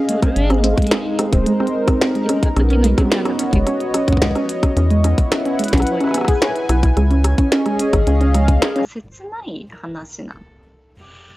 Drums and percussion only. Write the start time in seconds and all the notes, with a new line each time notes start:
0.09 closed hi-hat
0.22 kick, cross-stick, closed hi-hat
0.36 closed hi-hat
0.50 cross-stick, closed hi-hat
0.64 closed hi-hat
0.78 kick, closed hi-hat
0.82 closed hi-hat
0.87 closed hi-hat
0.91 cross-stick, snare, closed hi-hat
1.19 cross-stick, closed hi-hat
1.33 kick, closed hi-hat
1.46 closed hi-hat
1.60 cross-stick
1.67 closed hi-hat
1.88 kick, cross-stick, closed hi-hat
2.01 snare, closed hi-hat
2.15 closed hi-hat
2.29 cross-stick, closed hi-hat
2.43 kick, closed hi-hat
2.57 cross-stick, closed hi-hat
2.70 closed hi-hat
2.84 closed hi-hat
2.98 kick, cross-stick, closed hi-hat
3.12 snare, closed hi-hat
3.25 cross-stick, closed hi-hat
3.39 closed hi-hat
3.53 kick, closed hi-hat
3.67 cross-stick, closed hi-hat
3.80 closed hi-hat
3.94 cross-stick, closed hi-hat
4.08 kick, closed hi-hat
4.12 kick
4.17 kick
4.22 kick, snare, closed hi-hat
4.26 kick
4.31 kick
4.35 cross-stick, closed hi-hat
4.49 closed hi-hat
4.63 kick, cross-stick, closed hi-hat
4.77 closed hi-hat
4.90 closed hi-hat
5.04 cross-stick, closed hi-hat
5.18 kick, closed hi-hat
5.32 cross-stick, snare, closed hi-hat
5.45 closed hi-hat
5.59 closed hi-hat
5.64 closed hi-hat
5.68 closed hi-hat
5.73 kick, snare, closed hi-hat
5.78 cross-stick, closed hi-hat
5.82 closed hi-hat
5.87 closed hi-hat
6.00 cross-stick, closed hi-hat
6.04 cross-stick
6.07 cross-stick
6.11 cross-stick
6.14 cross-stick, closed hi-hat
6.18 cross-stick
6.21 cross-stick
6.25 kick, cross-stick, closed hi-hat
6.42 cross-stick, snare, closed hi-hat
6.56 closed hi-hat
6.69 cross-stick, closed hi-hat
6.83 kick, closed hi-hat
6.97 cross-stick, closed hi-hat
7.11 closed hi-hat
7.24 cross-stick, closed hi-hat
7.38 kick, closed hi-hat
7.52 snare, closed hi-hat
7.66 cross-stick, closed hi-hat
7.79 closed hi-hat
7.93 kick, cross-stick, closed hi-hat
8.07 closed hi-hat
8.21 closed hi-hat
8.35 cross-stick, closed hi-hat
8.48 kick, closed hi-hat
8.62 cross-stick, snare, closed hi-hat
8.76 closed hi-hat